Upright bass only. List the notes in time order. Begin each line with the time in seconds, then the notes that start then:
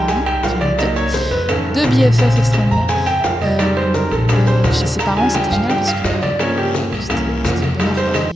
Already playing: C2
0.43 C2
1.30 F2
1.83 A#1
2.71 F2
3.24 F2
4.11 A#1
4.64 D#2
5.51 G2
6.04 G2
6.92 C2
7.44 F2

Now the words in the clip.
amie. J'en ai deux. Deux BFF extraordinaires. et chez ses parents, c'était génial parce que c'était le bonheur. Quoi.